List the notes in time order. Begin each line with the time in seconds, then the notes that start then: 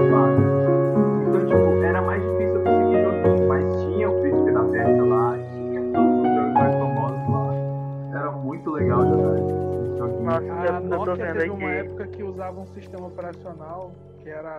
Already playing: C#3 F#4 G#4 C#5
0.10 C#4
0.37 C#3
0.66 F4
0.95 G#3
1.25 F4
1.50 F#2 A#4 C#5
2.66 A#3 D#4 F#4 F5
2.94 D#5
3.24 F#2 A#4 C#5
4.32 C#4 D#4 F#4
4.78 F5
4.84 B2 F#4 D#5
5.94 B3 D#4 F5
5.98 F#4
6.24 F#5
6.56 C#5 G#5
6.60 C#3
7.27 C#3
8.79 F#2
8.87 C#3
8.95 F#3 F#5
9.02 D#4
9.10 A#4
9.18 C#5